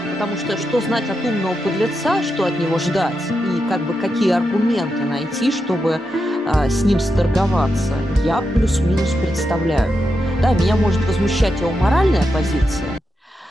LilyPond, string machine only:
\new Staff \with { instrumentName = "String machine" } { \time 4/4 \key f \major \tempo 4 = 74 << { <d f d' e''>1 | <bes a'>1 | <g bes>1 | <f c' g' e''>1 | } \\ { a'1 | d'1~ | d'1 | a'1 | } >> }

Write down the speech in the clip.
потому что что знать от умного подлеца, что от него ждать, и как бы какие аргументы найти, чтобы э, с ним сторговаться, я плюс-минус представляю. Да, меня может возмущать его моральная позиция,